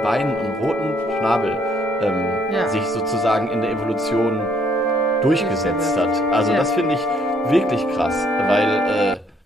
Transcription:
Already playing: bassoon C#3, french horn A3, clarinet E4, oboe E5, flute G5
0.11 french horn A3, oboe E5, flute G5
0.59 bassoon C#3, french horn A3, oboe E5, flute G5
1.06 french horn A3, clarinet G4, oboe E5, flute G5
1.54 bassoon C#3, french horn A3, clarinet A#4, oboe E5, flute G5
2.02 french horn A3, clarinet A4, oboe E5, flute G5
2.49 bassoon D3, french horn A3, oboe D5, flute F5
2.97 french horn A3, oboe D5, flute F5
3.46 bassoon D3, french horn A3, oboe D5, flute F5
3.91 french horn A3, oboe D5, flute F5
4.38 bassoon D3, french horn A3, clarinet C5, oboe D5, flute F5
4.84 french horn A3, oboe D5, flute F5
5.29 bassoon D3, french horn D4, clarinet A#4, oboe D5, flute F5
7.10 french horn C4
8.01 french horn B3, clarinet D5, oboe F5, flute G5
8.96 french horn B3, oboe F5, clarinet F5, flute G5

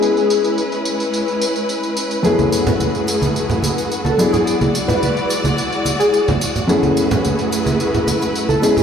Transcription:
Already playing: grand piano G#3 B3 C#4 E4 G#4, string section G#3 C#4 E4 B4
0.02 analog synth lead G#4, tambourine
0.17 analog synth lead G#4, tambourine
0.30 tambourine
0.44 tambourine
0.58 tambourine
0.72 tambourine
0.85 tambourine
1.00 tambourine
1.14 tambourine
1.28 tambourine
1.41 tambourine
1.56 tambourine
1.69 tambourine
1.83 tambourine
1.97 tambourine
2.11 tambourine
2.23 grand piano F#2 A3 B3 C#4 E4 G#4, string section A3 F#4 G#4, tambourine, shaker
2.39 tambourine, high conga
2.52 tambourine, shaker
2.67 tambourine, low conga, shaker
2.80 tambourine, high conga, shaker
2.95 tambourine
3.07 tambourine, shaker
3.22 tambourine, high conga, shaker
3.35 tambourine, shaker
3.50 tambourine, low conga
3.63 tambourine, high bongo, high conga, shaker
3.78 tambourine, shaker
3.91 tambourine, shaker
4.05 analog synth lead A4, tambourine, high conga
4.18 grand piano F#3 B3 D4 E4 G#4, string section G#3 E4 D5, tambourine, shaker
4.33 analog synth lead G#4, tambourine, low conga, shaker
4.46 analog synth lead G#4, tambourine, shaker
4.61 tambourine, high conga
4.75 tambourine, shaker
4.88 analog synth lead B4, tambourine, low conga, shaker
5.02 tambourine, high conga, shaker
5.17 tambourine
5.30 tambourine, shaker
5.44 tambourine, high bongo, high conga, shaker
5.57 tambourine, shaker
5.72 tambourine
5.85 tambourine, high bongo, high conga, shaker
5.99 analog synth lead G#4, tambourine, shaker
6.13 analog synth lead G#4, tambourine, shaker
6.28 tambourine, high conga, low conga
6.41 tambourine, shaker
6.56 tambourine, low conga, shaker
6.68 grand piano F#2 A3 B3 C#4 E4 G#4, string section A3 E4 G#4 B4, tambourine, shaker
6.83 tambourine, high conga
6.97 tambourine, shaker
7.11 tambourine, low conga, shaker
7.25 tambourine, high conga, shaker
7.39 tambourine
7.52 tambourine, shaker
7.66 tambourine, high conga, shaker
7.80 tambourine, shaker
7.94 tambourine, low conga
8.07 tambourine, high bongo, high conga, shaker
8.22 tambourine, shaker
8.35 tambourine, shaker
8.49 analog synth lead A4, tambourine, high conga
8.62 grand piano G#3 B3 C#4 E4 G#4, string section G#3 C#4, tambourine, shaker
8.77 analog synth lead G#4, tambourine, low conga, shaker

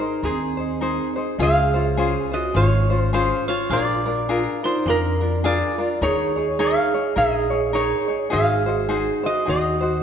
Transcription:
Already playing: vibraphone D#4, resonator guitar played with a steel bar A#4
0.00 ukulele D#4 G#4 C5
0.23 upright bass D#2, vibraphone C4, ukulele D#4 G#4 A#4 C5, resonator guitar played with a steel bar G#4
0.57 ukulele D#4 G#4 C5
0.81 ukulele D#4 G#4 A#4 C5
1.16 ukulele D#4 G#4 C5
1.39 upright bass C#2, ukulele C#4 F4 G#4 C5, vibraphone G#4, resonator guitar played with a steel bar F5
1.74 ukulele C#4 F4 C5
1.97 ukulele C#4 F4 G#4 C5
2.32 ukulele C#4 F4 C5, vibraphone F#4, resonator guitar played with a steel bar D#5
2.54 upright bass G#1, ukulele C#4 F4 G#4 C5, vibraphone F4, resonator guitar played with a steel bar C#5
2.90 ukulele C#4 F4 C5
2.99 resonator guitar played with a steel bar C5
3.13 ukulele C#4 F4 G#4 C5, vibraphone F4, resonator guitar played with a steel bar C5
3.48 ukulele C#4 F4 C5, vibraphone F4, resonator guitar played with a steel bar C#5
3.70 upright bass A#1, ukulele D4 F4 G#4 A#4, vibraphone F4, resonator guitar played with a steel bar D5
4.06 ukulele D4 F4 A#4
4.29 ukulele D4 F4 G#4 A#4
4.63 ukulele D4 F4 A#4, vibraphone D#4, resonator guitar played with a steel bar C5
4.86 upright bass F2, ukulele D4 F4 G#4 A#4, vibraphone D4, resonator guitar played with a steel bar A#4
5.21 ukulele D4 F4 A#4
5.44 ukulele D4 F4 G#4 A#4, vibraphone F4, resonator guitar played with a steel bar D5
5.78 ukulele D4 F4 A#4
6.01 upright bass D#2, ukulele D#4 G#4 A#4 C#5, vibraphone G#4, resonator guitar played with a steel bar C#5
6.36 ukulele D#4 G#4 C#5
6.59 ukulele D#4 G#4 A#4 C#5, vibraphone G#4, resonator guitar played with a steel bar F5
6.94 ukulele D#4 G#4 C#5
7.16 upright bass A#1, ukulele D#4 G#4 A#4 C#5, vibraphone G#4, resonator guitar played with a steel bar D#5
7.50 ukulele D#4 G#4 C#5
7.73 ukulele D#4 G#4 A#4 C#5, vibraphone G#4, resonator guitar played with a steel bar C#5
8.08 ukulele D#4 G#4 C#5
8.30 upright bass G#1, ukulele D#4 F#4 G#4 C5, vibraphone G#4, resonator guitar played with a steel bar F5
8.66 ukulele D#4 F#4 C5
8.89 ukulele D#4 F#4 G#4 C5
9.23 ukulele D#4 F#4 C5, vibraphone F#4, resonator guitar played with a steel bar D#5
9.45 upright bass D#2, ukulele D#4 F#4 G#4 C5, resonator guitar played with a steel bar D#5
9.50 vibraphone F#4
9.81 ukulele D#4 F#4 C5

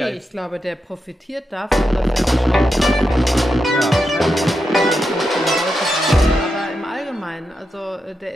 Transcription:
1.72 wobble bass E1, clav D4 F#4 G4 B4, analog synth pad D4 E4 G4, snare, closed hi-hat, riser
1.99 wobble bass E1
2.16 closed hi-hat
2.27 wobble bass B1, snare, closed hi-hat
2.54 clav D4 F#4 G4 B4
2.71 wobble bass E1, closed hi-hat
2.81 wobble bass G1, analog synth lead D5, snare, closed hi-hat
3.09 wobble bass B1, cross-stick
3.16 cross-stick
3.20 cross-stick
3.26 cross-stick, closed hi-hat
3.29 cross-stick
3.34 cross-stick, snare, closed hi-hat
3.64 analog synth lead B4, cross-stick
3.81 closed hi-hat
3.91 clav D4 F#4 G4 B4, analog synth lead D5, kick, snare, closed hi-hat
4.09 analog synth lead D5
4.20 wobble bass E2, snare
4.37 closed hi-hat
4.47 kick, snare, closed hi-hat
4.64 wobble bass E1
4.75 clav D4 F#4 G4 B4, analog synth lead B4, snare
4.91 closed hi-hat
5.02 wobble bass G1, kick, snare, closed hi-hat
5.19 snare
5.30 wobble bass B1, snare
5.47 analog synth lead E5, snare, closed hi-hat
5.57 kick, snare, closed hi-hat
5.66 snare
5.75 snare
5.80 snare
5.85 analog synth lead A5, snare
5.94 snare
6.01 analog synth lead A5, snare, closed hi-hat
6.07 snare, closed hi-hat
6.12 wobble bass E1, clav D4 F#4 G4 B4, analog synth pad E4 D5 F#5 G5, kick, closed hi-hat, crash
6.18 closed hi-hat
6.22 closed hi-hat

